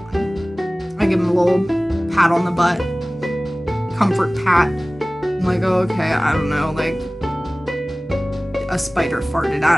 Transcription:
Already playing: nylon-string guitar A2, hollow-body jazz guitar A4
0.12 upright bass E2, nylon-string guitar E3 G3 D4 E4, hollow-body jazz guitar G4, kick, cross-stick, snare
0.35 upright bass E2, snare
0.57 hollow-body jazz guitar F#4, snare
0.79 kick, snare
1.01 upright bass A1, nylon-string guitar A2 G3 D4 E4, hollow-body jazz guitar E4, kick, cross-stick, snare
1.23 snare
1.45 hollow-body jazz guitar G4, snare
1.68 hollow-body jazz guitar E4, kick, snare
1.90 upright bass E2, nylon-string guitar E3 G3 D4 E4, kick, cross-stick, snare
2.12 upright bass E2, snare
2.34 hollow-body jazz guitar A4, snare
2.56 nylon-string guitar A3 B3 F#4, kick, cross-stick, snare
2.78 upright bass D2, nylon-string guitar D3, hollow-body jazz guitar B4, kick, snare
3.00 snare
3.22 nylon-string guitar A3 B3 F#4, hollow-body jazz guitar B4, cross-stick, snare
3.44 kick, snare
3.67 upright bass A1, nylon-string guitar A2 A3 B3, hollow-body jazz guitar A4, kick, cross-stick, snare
3.88 upright bass A1, snare
4.11 hollow-body jazz guitar G4, snare
4.33 kick, snare
4.55 upright bass D2, nylon-string guitar D3 A3 B3 F#4, hollow-body jazz guitar F#4, kick, cross-stick, snare
4.77 snare
5.00 hollow-body jazz guitar A4, snare
5.21 hollow-body jazz guitar F#4, kick, snare
5.44 upright bass A1, nylon-string guitar A2 A3 B3 F#4, kick, cross-stick, snare
5.66 upright bass A1, snare
5.88 hollow-body jazz guitar A4, snare
6.10 nylon-string guitar B3 C#4 F#4, kick, cross-stick, snare
6.32 upright bass G1, nylon-string guitar G3, hollow-body jazz guitar B4, kick, snare
6.55 snare
6.77 nylon-string guitar B3 C#4 F#4, hollow-body jazz guitar B4, cross-stick, snare
6.99 kick, snare
7.21 upright bass D2, nylon-string guitar D3 B3 C#4 F#4, hollow-body jazz guitar A4, kick, cross-stick, snare
7.44 upright bass D2, snare
7.65 hollow-body jazz guitar B4, snare
7.88 kick, snare
8.10 upright bass G1, nylon-string guitar G3 B3 C#4 F#4, hollow-body jazz guitar C#5, kick, cross-stick, snare
8.31 snare
8.54 hollow-body jazz guitar C#5, snare
8.76 kick, snare
8.98 upright bass D2, nylon-string guitar D3 B3 C#4 F#4, hollow-body jazz guitar B4, kick, cross-stick, snare
9.20 upright bass D2, snare
9.42 hollow-body jazz guitar G4, snare
9.65 nylon-string guitar E3 B3 D4, kick, cross-stick, snare

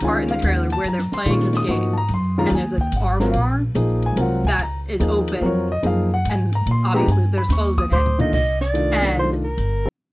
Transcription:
0.00 upright bass C#2, grand piano D#3 G#3 C#4 F4, hi-hat pedal, ride
0.05 grand piano G#5
0.28 grand piano F5, ride
0.42 upright bass D#2, hi-hat pedal, ride
0.47 grand piano F#5
0.70 grand piano A5, ride
0.84 upright bass F#2, ride
0.88 grand piano A#5
0.99 snare
1.12 grand piano C6, muted upright bass stroke, snare
1.25 upright bass A#2, grand piano D#3 G#3 C#4 F4, hi-hat pedal, ride
1.31 grand piano C#6
1.40 snare
1.53 grand piano D#6, snare, ride
1.67 upright bass G#2, grand piano F3 A#3 D#4 F#4 C#6, ride
1.93 grand piano A5
1.98 grand piano A#5
2.08 upright bass F#2, ride
2.14 grand piano C6
2.38 grand piano D#3 G#3 C#4 F4 A#5
2.50 upright bass D#2, ride
2.55 grand piano G#5
2.78 grand piano G5, kick
2.92 upright bass G#1, hi-hat pedal, ride
2.96 grand piano F#5
3.20 grand piano F#3 C4 F4 A#4, snare
3.33 upright bass A#1, ride
3.75 upright bass A#1, grand piano F3 A#3 D#4 G#4, hi-hat pedal, ride
4.02 grand piano G#5, ride
4.16 upright bass C2, grand piano F#3 C4 F4 A#4, ride
4.21 grand piano F#5
4.45 grand piano G#5, kick
4.58 upright bass C#2, ride
4.63 grand piano A#5
5.00 upright bass D#2, grand piano F3 A#3 D#4 G#4, hi-hat pedal, ride
5.28 ride
5.41 upright bass F2, grand piano F#3 C4 F4 A#4
5.46 grand piano C#5
5.72 grand piano D#5
5.83 upright bass F#2, grand piano F3 A#3 D#4 G#4 F5, ride
6.14 grand piano F#5
6.25 upright bass G#2, hi-hat pedal, ride
6.29 grand piano G#5
6.53 grand piano A#5, ride
6.66 upright bass A#2, ride
6.71 grand piano C6
6.93 grand piano G#3 B3 D4 G4 A#5
7.07 upright bass G2, ride
7.12 grand piano G#5
7.38 grand piano B5
7.49 upright bass D#2, snare, hi-hat pedal, ride
7.53 grand piano C#6
7.78 grand piano D#6, kick
7.91 upright bass D2, soprano saxophone C5, grand piano D6, floor tom
8.06 floor tom
8.18 grand piano A#2 D#3 A3 D4 F4, soprano saxophone D#5, floor tom
8.33 upright bass C2, soprano saxophone D#5, kick, crash
8.61 soprano saxophone D5, snare
8.74 grand piano D#3 A3 D4 F4, hi-hat pedal, ride
9.02 snare, ride
9.17 grand piano D#3 A3 D4 F4, soprano saxophone C5
9.44 soprano saxophone A#4
9.57 upright bass G1, ride
9.85 grand piano G3 C4 F4

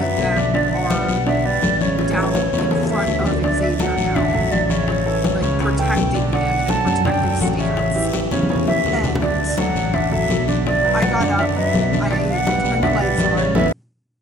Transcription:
Already playing: fingered electric bass F#2
0.00 grand piano F#3 F#4 B4, flute E5, high conga
0.18 fingered electric bass B1, high bongo, low bongo, high conga, short guiro
0.36 grand piano D3 D4 D5, high bongo, high conga, short guiro
0.54 grand piano D3 D4 D5, flute D5, high bongo, high conga, long guiro
0.72 flute F#5, high bongo, high conga
0.90 grand piano G3 G4 B4, high bongo, high conga, short guiro
1.08 fingered electric bass B1, high bongo, high conga, short guiro
1.26 grand piano D3 D4 D5, flute E5, high bongo, high conga, long guiro
1.45 grand piano G3 G4 B4, flute D5, high conga
1.62 fingered electric bass A1, high bongo, low bongo, high conga, short guiro
1.81 grand piano C#3 C#4 C#5, flute C#5, high bongo, high conga, short guiro
1.99 high bongo, high conga, long guiro
2.11 high bongo
2.17 grand piano E3 E4 A4, high conga
2.23 high bongo
2.35 high bongo, high conga, short guiro
2.53 fingered electric bass E2, grand piano C#3 C#4 C#5, high conga, short guiro
2.58 high bongo
2.71 grand piano C#3 C#4 C#5, low bongo, high conga, long guiro
2.83 low bongo
2.89 grand piano E3 E4 A4, flute E5, high conga
2.95 low bongo
3.07 fingered electric bass D2, low bongo, high conga, short guiro
3.19 low bongo
3.25 grand piano D3 D4 D5, high conga, short guiro
3.32 low bongo
3.43 grand piano D3 D4 D5, flute D5, high bongo, high conga, long guiro
3.61 flute E5, high conga
3.79 grand piano F#3 F#4 A4, flute F#5, high bongo, high conga, short guiro
3.97 fingered electric bass A1, high bongo, high conga, short guiro
4.15 grand piano D3 D4 D5, flute E5, high bongo, high conga, low conga, long guiro
4.34 grand piano F#3 F#4 A4, high bongo, high conga, low conga
4.52 fingered electric bass A1, flute D5, high bongo, low bongo, high conga, short guiro
4.69 grand piano C#3 C#4 C#5, flute C#5, high bongo, high conga, short guiro
4.88 high bongo, high conga, long guiro
5.06 grand piano E3 E4 A4, high conga
5.24 high bongo, high conga, short guiro
5.41 fingered electric bass C#2, grand piano C#3 C#4 C#5, high bongo, high conga, short guiro
5.60 grand piano C#3 C#4 C#5, high bongo, high conga, long guiro
5.78 grand piano E3 E4 A4, flute G5, high bongo, high conga
5.96 fingered electric bass B1, high bongo, low bongo, high conga, short guiro
6.14 grand piano D3 D4 D5, high bongo, short guiro
6.32 grand piano D3 D4 D5, flute F#5, high bongo, high conga, long guiro
6.51 high conga
6.68 grand piano F#3 F#4 A4, flute A5, high bongo, high conga, short guiro
6.86 fingered electric bass F#2, high bongo, high conga, short guiro
7.05 grand piano D3 D4 D5, flute G5, high bongo, high conga, low conga, long guiro
7.23 grand piano F#3 F#4 A4, high bongo, high conga, low conga
7.41 fingered electric bass A1, flute F#5, high bongo, low bongo, high conga, short guiro
7.59 grand piano C#3 C#4 C#5, flute E5, high bongo, short guiro
7.77 high bongo, high conga, long guiro
7.95 grand piano E3 E4 G4, high conga
8.13 high bongo, high conga, short guiro
8.31 fingered electric bass E2, grand piano C#3 C#4 C#5, high bongo, high conga, short guiro
8.43 high conga
8.49 grand piano C#3 C#4 C#5, high bongo, long guiro
8.55 low conga
8.67 grand piano E3 E4 G4, flute E5, low bongo, high conga
8.85 fingered electric bass D2, low bongo, short guiro
9.03 grand piano D3 D4 D5, low bongo, low conga, short guiro
9.15 low conga
9.22 grand piano D3 D4 D5, flute D5, high bongo, high conga, long guiro
9.40 high conga
9.58 grand piano F#3 F#4 A4, flute F#5, high bongo, high conga, short guiro
9.75 fingered electric bass A1, high bongo, high conga, short guiro
9.94 grand piano D3 D4 D5, flute E5, high bongo, high conga, low conga, long guiro
10.12 grand piano F#3 F#4 A4, flute E5, high bongo, high conga, low conga
10.29 fingered electric bass B1, high bongo, low bongo, high conga, short guiro
10.48 grand piano D3 D4 D5, high bongo, high conga, short guiro
10.66 flute D5, high bongo, high conga, long guiro
10.84 grand piano F#3 F#4 B4, high conga
11.02 flute F#5, high bongo, high conga, short guiro
11.20 fingered electric bass F#2, grand piano D3 D4 D5, high bongo, high conga, short guiro
11.38 grand piano D3 D4 D5, flute E5, high bongo, high conga, long guiro
11.56 grand piano F#3 F#4 B4, flute E5, high bongo, high conga
11.74 fingered electric bass B1, high bongo, low bongo, high conga, short guiro
11.92 grand piano D3 D4 D5, high bongo, high conga, short guiro
12.11 grand piano D3 D4 D5, flute D5, high bongo, high conga, long guiro
12.29 flute F#5, high conga
12.47 grand piano G3 G4 B4, high bongo, high conga, short guiro
12.64 fingered electric bass B1, high bongo, high conga, short guiro
12.83 grand piano D3 D4 D5, flute E5, high bongo, high conga, low conga, long guiro
13.01 grand piano G3 G4 B4, flute D5, high bongo, high conga
13.18 fingered electric bass A1, high bongo, low bongo, high conga, short guiro
13.37 grand piano C#3 C#4 C#5, flute C#5, high bongo, short guiro
13.55 fingered electric bass A1, grand piano B3 C#4 E4, flute E5, low bongo, high conga, long guiro

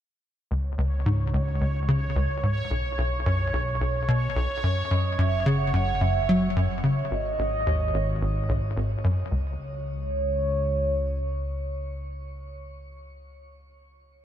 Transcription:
0.51 synth drone C#2, analog synth bass C#2, synth texture C#5
0.78 analog synth bass C#2
1.06 analog synth bass G#2
1.34 analog synth bass C#2
1.61 analog synth bass C#2
1.88 analog synth bass C#3
2.16 analog synth bass C#2
2.43 analog synth bass G#2
2.71 analog synth bass B1, synth drone B1
2.98 analog synth bass B1
3.26 analog synth bass F#2
3.53 analog synth bass B1
3.81 analog synth bass B1
4.08 analog synth bass B2
4.36 analog synth bass B1
4.63 analog synth bass F#2
4.91 synth drone F#1, analog synth bass F#2, soft synth lead D#5
5.18 analog synth bass F#2, soft synth lead E5
5.46 analog synth bass C#3, soft synth lead F#5
5.73 analog synth bass F#2
6.01 analog synth bass F#2, soft synth lead E5
6.29 analog synth bass F#3
6.56 analog synth bass F#2
6.84 analog synth bass C#3
7.11 synth drone G#1, analog synth bass G#1, soft synth lead D#5
7.39 analog synth bass G#1
7.67 analog synth bass D#2
7.94 analog synth bass G#1
8.22 analog synth bass G#1
8.49 analog synth bass B1
8.77 analog synth bass G#1
9.04 analog synth bass F#2
9.31 synth drone C#2, analog synth bass C#2, soft synth lead C#5

